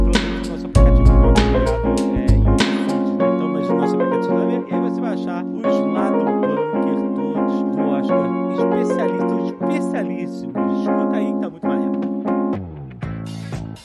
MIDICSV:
0, 0, Header, 1, 6, 480
1, 0, Start_track
1, 0, Key_signature, -5, "minor"
1, 0, Tempo, 612245
1, 591, Time_signature, 4, 2, 24, 8
1, 9846, End_track
2, 0, Start_track
2, 0, Title_t, "Upright piano"
2, 0, Program_c, 0, 0
2, 591, Note_on_c, 0, 73, 105
2, 949, Note_off_c, 0, 73, 0
2, 969, Note_on_c, 0, 70, 74
2, 1059, Note_off_c, 0, 70, 0
2, 1060, Note_on_c, 0, 68, 95
2, 1192, Note_off_c, 0, 68, 0
2, 1210, Note_on_c, 0, 72, 81
2, 1299, Note_on_c, 0, 70, 84
2, 1300, Note_off_c, 0, 72, 0
2, 1663, Note_off_c, 0, 70, 0
2, 2509, Note_on_c, 0, 73, 100
2, 2868, Note_off_c, 0, 73, 0
2, 2896, Note_on_c, 0, 70, 69
2, 2983, Note_off_c, 0, 70, 0
2, 2998, Note_on_c, 0, 68, 88
2, 3121, Note_off_c, 0, 68, 0
2, 3136, Note_on_c, 0, 72, 79
2, 3223, Note_off_c, 0, 72, 0
2, 3226, Note_on_c, 0, 70, 83
2, 3587, Note_off_c, 0, 70, 0
2, 4423, Note_on_c, 0, 73, 100
2, 4785, Note_off_c, 0, 73, 0
2, 4812, Note_on_c, 0, 70, 78
2, 4901, Note_off_c, 0, 70, 0
2, 4915, Note_on_c, 0, 68, 93
2, 5040, Note_off_c, 0, 68, 0
2, 5041, Note_on_c, 0, 72, 80
2, 5135, Note_off_c, 0, 72, 0
2, 5148, Note_on_c, 0, 70, 89
2, 5508, Note_off_c, 0, 70, 0
2, 6344, Note_on_c, 0, 73, 100
2, 6705, Note_off_c, 0, 73, 0
2, 6726, Note_on_c, 0, 70, 74
2, 6818, Note_off_c, 0, 70, 0
2, 6832, Note_on_c, 0, 68, 98
2, 6959, Note_off_c, 0, 68, 0
2, 6976, Note_on_c, 0, 72, 77
2, 7063, Note_off_c, 0, 72, 0
2, 7071, Note_on_c, 0, 70, 83
2, 7429, Note_off_c, 0, 70, 0
2, 9846, End_track
3, 0, Start_track
3, 0, Title_t, "Tine electric piano"
3, 0, Program_c, 1, 4
3, 0, Note_on_c, 1, 54, 89
3, 0, Note_on_c, 1, 58, 86
3, 0, Note_on_c, 1, 61, 89
3, 0, Note_on_c, 1, 65, 99
3, 533, Note_off_c, 1, 54, 0
3, 538, Note_off_c, 1, 58, 0
3, 541, Note_off_c, 1, 61, 0
3, 545, Note_off_c, 1, 65, 0
3, 591, Note_on_c, 1, 56, 99
3, 598, Note_on_c, 1, 60, 84
3, 606, Note_on_c, 1, 61, 78
3, 614, Note_on_c, 1, 65, 99
3, 815, Note_off_c, 1, 56, 0
3, 819, Note_off_c, 1, 60, 0
3, 822, Note_off_c, 1, 61, 0
3, 827, Note_off_c, 1, 65, 0
3, 830, Note_on_c, 1, 56, 94
3, 838, Note_on_c, 1, 60, 86
3, 846, Note_on_c, 1, 61, 85
3, 854, Note_on_c, 1, 65, 101
3, 1279, Note_off_c, 1, 56, 0
3, 1283, Note_off_c, 1, 60, 0
3, 1287, Note_off_c, 1, 61, 0
3, 1291, Note_off_c, 1, 65, 0
3, 1439, Note_on_c, 1, 56, 91
3, 1447, Note_on_c, 1, 60, 93
3, 1454, Note_on_c, 1, 61, 91
3, 1462, Note_on_c, 1, 65, 99
3, 1880, Note_off_c, 1, 56, 0
3, 1884, Note_off_c, 1, 60, 0
3, 1888, Note_off_c, 1, 61, 0
3, 1892, Note_off_c, 1, 65, 0
3, 1922, Note_on_c, 1, 56, 89
3, 1930, Note_on_c, 1, 60, 89
3, 1938, Note_on_c, 1, 61, 84
3, 1944, Note_on_c, 1, 65, 105
3, 2241, Note_off_c, 1, 56, 0
3, 2246, Note_off_c, 1, 60, 0
3, 2250, Note_off_c, 1, 61, 0
3, 2250, Note_on_c, 1, 56, 73
3, 2253, Note_off_c, 1, 65, 0
3, 2258, Note_on_c, 1, 60, 71
3, 2265, Note_on_c, 1, 61, 73
3, 2272, Note_on_c, 1, 65, 81
3, 2485, Note_off_c, 1, 56, 0
3, 2488, Note_off_c, 1, 60, 0
3, 2492, Note_off_c, 1, 61, 0
3, 2496, Note_off_c, 1, 65, 0
3, 2504, Note_on_c, 1, 54, 100
3, 2511, Note_on_c, 1, 58, 93
3, 2519, Note_on_c, 1, 61, 87
3, 2526, Note_on_c, 1, 65, 102
3, 2854, Note_off_c, 1, 54, 0
3, 2858, Note_off_c, 1, 58, 0
3, 2862, Note_off_c, 1, 61, 0
3, 2866, Note_off_c, 1, 65, 0
3, 2889, Note_on_c, 1, 54, 95
3, 2897, Note_on_c, 1, 58, 86
3, 2905, Note_on_c, 1, 61, 81
3, 2912, Note_on_c, 1, 65, 100
3, 3325, Note_off_c, 1, 54, 0
3, 3329, Note_off_c, 1, 58, 0
3, 3333, Note_off_c, 1, 61, 0
3, 3337, Note_off_c, 1, 65, 0
3, 3362, Note_on_c, 1, 54, 96
3, 3370, Note_on_c, 1, 58, 86
3, 3377, Note_on_c, 1, 61, 83
3, 3385, Note_on_c, 1, 65, 96
3, 3585, Note_off_c, 1, 54, 0
3, 3588, Note_off_c, 1, 58, 0
3, 3592, Note_off_c, 1, 61, 0
3, 3596, Note_off_c, 1, 65, 0
3, 3692, Note_on_c, 1, 54, 90
3, 3700, Note_on_c, 1, 58, 84
3, 3708, Note_on_c, 1, 61, 88
3, 3715, Note_on_c, 1, 65, 95
3, 4374, Note_off_c, 1, 54, 0
3, 4378, Note_off_c, 1, 58, 0
3, 4382, Note_off_c, 1, 61, 0
3, 4385, Note_off_c, 1, 65, 0
3, 4429, Note_on_c, 1, 56, 104
3, 4437, Note_on_c, 1, 60, 86
3, 4445, Note_on_c, 1, 61, 78
3, 4453, Note_on_c, 1, 65, 101
3, 4654, Note_off_c, 1, 56, 0
3, 4658, Note_off_c, 1, 60, 0
3, 4662, Note_off_c, 1, 61, 0
3, 4666, Note_off_c, 1, 65, 0
3, 4673, Note_on_c, 1, 56, 97
3, 4680, Note_on_c, 1, 60, 87
3, 4688, Note_on_c, 1, 61, 86
3, 4695, Note_on_c, 1, 65, 105
3, 5120, Note_off_c, 1, 56, 0
3, 5124, Note_off_c, 1, 60, 0
3, 5128, Note_off_c, 1, 61, 0
3, 5131, Note_off_c, 1, 65, 0
3, 5279, Note_on_c, 1, 56, 94
3, 5286, Note_on_c, 1, 60, 95
3, 5295, Note_on_c, 1, 61, 93
3, 5302, Note_on_c, 1, 65, 102
3, 5720, Note_off_c, 1, 56, 0
3, 5724, Note_off_c, 1, 60, 0
3, 5728, Note_off_c, 1, 61, 0
3, 5732, Note_off_c, 1, 65, 0
3, 5761, Note_on_c, 1, 56, 93
3, 5769, Note_on_c, 1, 60, 92
3, 5776, Note_on_c, 1, 61, 88
3, 5784, Note_on_c, 1, 65, 111
3, 6082, Note_off_c, 1, 56, 0
3, 6086, Note_off_c, 1, 60, 0
3, 6089, Note_off_c, 1, 61, 0
3, 6091, Note_on_c, 1, 56, 73
3, 6093, Note_off_c, 1, 65, 0
3, 6098, Note_on_c, 1, 60, 73
3, 6106, Note_on_c, 1, 61, 73
3, 6114, Note_on_c, 1, 65, 86
3, 6325, Note_off_c, 1, 56, 0
3, 6329, Note_off_c, 1, 60, 0
3, 6333, Note_off_c, 1, 61, 0
3, 6337, Note_off_c, 1, 65, 0
3, 6344, Note_on_c, 1, 54, 107
3, 6351, Note_on_c, 1, 58, 94
3, 6359, Note_on_c, 1, 61, 94
3, 6366, Note_on_c, 1, 65, 107
3, 6694, Note_off_c, 1, 54, 0
3, 6698, Note_off_c, 1, 58, 0
3, 6702, Note_off_c, 1, 61, 0
3, 6706, Note_off_c, 1, 65, 0
3, 6731, Note_on_c, 1, 54, 98
3, 6739, Note_on_c, 1, 58, 88
3, 6747, Note_on_c, 1, 61, 86
3, 6754, Note_on_c, 1, 65, 101
3, 7167, Note_off_c, 1, 54, 0
3, 7171, Note_off_c, 1, 58, 0
3, 7174, Note_off_c, 1, 61, 0
3, 7178, Note_off_c, 1, 65, 0
3, 7203, Note_on_c, 1, 54, 98
3, 7211, Note_on_c, 1, 58, 87
3, 7219, Note_on_c, 1, 61, 84
3, 7226, Note_on_c, 1, 65, 99
3, 7425, Note_off_c, 1, 54, 0
3, 7429, Note_off_c, 1, 58, 0
3, 7433, Note_off_c, 1, 61, 0
3, 7436, Note_off_c, 1, 65, 0
3, 7533, Note_on_c, 1, 54, 95
3, 7540, Note_on_c, 1, 58, 88
3, 7548, Note_on_c, 1, 61, 93
3, 7555, Note_on_c, 1, 65, 102
3, 8214, Note_off_c, 1, 54, 0
3, 8218, Note_off_c, 1, 58, 0
3, 8222, Note_off_c, 1, 61, 0
3, 8226, Note_off_c, 1, 65, 0
3, 8271, Note_on_c, 1, 56, 101
3, 8278, Note_on_c, 1, 60, 86
3, 8286, Note_on_c, 1, 61, 81
3, 8293, Note_on_c, 1, 65, 105
3, 8495, Note_off_c, 1, 56, 0
3, 8499, Note_off_c, 1, 60, 0
3, 8503, Note_off_c, 1, 61, 0
3, 8506, Note_off_c, 1, 65, 0
3, 8512, Note_on_c, 1, 56, 96
3, 8520, Note_on_c, 1, 60, 91
3, 8527, Note_on_c, 1, 61, 90
3, 8535, Note_on_c, 1, 65, 107
3, 8960, Note_off_c, 1, 56, 0
3, 8964, Note_off_c, 1, 60, 0
3, 8967, Note_off_c, 1, 61, 0
3, 8971, Note_off_c, 1, 65, 0
3, 9119, Note_on_c, 1, 56, 93
3, 9127, Note_on_c, 1, 60, 90
3, 9134, Note_on_c, 1, 61, 95
3, 9142, Note_on_c, 1, 65, 103
3, 9560, Note_off_c, 1, 56, 0
3, 9564, Note_off_c, 1, 60, 0
3, 9568, Note_off_c, 1, 61, 0
3, 9572, Note_off_c, 1, 65, 0
3, 9601, Note_on_c, 1, 56, 94
3, 9609, Note_on_c, 1, 60, 89
3, 9617, Note_on_c, 1, 61, 89
3, 9624, Note_on_c, 1, 65, 111
3, 9846, Note_off_c, 1, 56, 0
3, 9846, Note_off_c, 1, 60, 0
3, 9846, Note_off_c, 1, 61, 0
3, 9846, Note_off_c, 1, 65, 0
3, 9846, End_track
4, 0, Start_track
4, 0, Title_t, "Fingered electric bass"
4, 0, Program_c, 2, 33
4, 590, Note_on_c, 2, 34, 111
4, 1519, Note_off_c, 2, 34, 0
4, 1791, Note_on_c, 2, 32, 94
4, 1975, Note_off_c, 2, 32, 0
4, 9846, End_track
5, 0, Start_track
5, 0, Title_t, "Muted fingered electric bass strokes"
5, 1692, Note_on_c, 9, 29, 50
5, 1770, Note_off_c, 9, 29, 0
5, 9846, End_track
6, 0, Start_track
6, 0, Title_t, "Drums"
6, 105, Note_on_c, 9, 42, 75
6, 118, Note_on_c, 9, 38, 119
6, 120, Note_on_c, 9, 37, 96
6, 183, Note_off_c, 9, 42, 0
6, 196, Note_off_c, 9, 38, 0
6, 198, Note_off_c, 9, 37, 0
6, 343, Note_on_c, 9, 82, 49
6, 422, Note_off_c, 9, 82, 0
6, 587, Note_on_c, 9, 42, 93
6, 590, Note_on_c, 9, 36, 119
6, 665, Note_off_c, 9, 42, 0
6, 669, Note_off_c, 9, 36, 0
6, 826, Note_on_c, 9, 36, 94
6, 829, Note_on_c, 9, 82, 52
6, 905, Note_off_c, 9, 36, 0
6, 907, Note_off_c, 9, 82, 0
6, 1066, Note_on_c, 9, 42, 81
6, 1078, Note_on_c, 9, 38, 106
6, 1079, Note_on_c, 9, 37, 87
6, 1144, Note_off_c, 9, 42, 0
6, 1156, Note_off_c, 9, 38, 0
6, 1158, Note_off_c, 9, 37, 0
6, 1308, Note_on_c, 9, 82, 58
6, 1387, Note_off_c, 9, 82, 0
6, 1549, Note_on_c, 9, 42, 101
6, 1628, Note_off_c, 9, 42, 0
6, 1788, Note_on_c, 9, 82, 57
6, 1866, Note_off_c, 9, 82, 0
6, 2026, Note_on_c, 9, 42, 74
6, 2040, Note_on_c, 9, 38, 118
6, 2042, Note_on_c, 9, 37, 91
6, 2105, Note_off_c, 9, 42, 0
6, 2118, Note_off_c, 9, 38, 0
6, 2120, Note_off_c, 9, 37, 0
6, 2266, Note_on_c, 9, 82, 50
6, 2344, Note_off_c, 9, 82, 0
6, 9846, End_track
0, 0, End_of_file